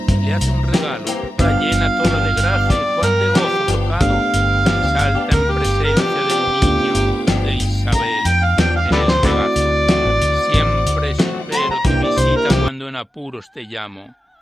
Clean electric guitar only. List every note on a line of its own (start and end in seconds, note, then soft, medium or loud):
0.73 0.93 E3 medium
0.73 0.94 A#3 medium
0.73 0.94 C4 medium
0.73 0.94 G4 medium
1.06 1.26 E3 medium
1.06 1.27 A#3 medium
1.06 1.27 C4 medium
1.06 1.28 G4 medium
1.38 1.59 F3 medium
1.38 1.59 B3 medium
1.38 1.60 D4 medium
1.38 1.60 G4 medium
2.04 2.24 F3 medium
2.04 2.25 B3 medium
2.04 2.25 D4 medium
2.04 2.25 G4 medium
2.53 2.74 B3 soft
2.53 2.74 D4 soft
2.53 2.73 G4 medium
3.35 3.55 F3 medium
3.35 3.55 B3 medium
3.35 3.56 D4 medium
3.35 3.56 G4 medium
3.67 3.88 F3 medium
3.67 3.88 B3 medium
3.67 3.89 D4 medium
3.67 3.89 G4 medium
4.65 4.86 F3 medium
4.65 4.86 B3 medium
4.65 4.87 D4 medium
4.65 4.87 G4 medium
5.15 5.36 B3 soft
5.15 5.35 D4 medium
5.15 5.35 G4 medium
5.96 6.17 F3 medium
5.96 6.17 B3 medium
5.96 6.17 D4 medium
5.96 6.18 G4 medium
6.29 6.49 F3 medium
6.29 6.50 B3 medium
6.29 6.50 D4 medium
6.29 6.51 G4 medium
7.27 7.47 F3 medium
7.27 7.48 B3 medium
7.27 7.48 D4 medium
7.27 7.48 G4 loud
8.58 8.78 F3 medium
8.58 8.78 B3 medium
8.58 8.79 D4 medium
8.58 8.79 G4 medium
8.90 9.10 F3 medium
8.90 9.11 B3 medium
8.90 9.11 D4 medium
8.90 9.12 G4 medium
9.22 9.43 F#3 medium
9.22 9.43 A3 medium
9.22 9.44 C4 medium
9.22 9.44 F#4 medium
9.88 10.09 F#3 medium
9.88 10.09 A3 medium
9.88 10.09 C4 medium
9.88 10.10 F#4 medium
11.19 11.39 F#3 medium
11.19 11.40 A3 medium
11.19 11.40 C4 medium
11.19 11.40 F#4 medium
11.51 11.72 F#3 medium
11.51 11.72 A3 medium
11.51 11.73 C4 medium
11.51 11.73 F#4 medium
11.84 12.05 E3 medium
11.84 12.05 A#3 medium
11.84 12.05 C4 medium
11.84 12.06 G4 medium
12.49 12.68 E3 medium
12.49 12.68 A#3 medium
12.49 12.68 C4 medium
12.49 12.68 G4 medium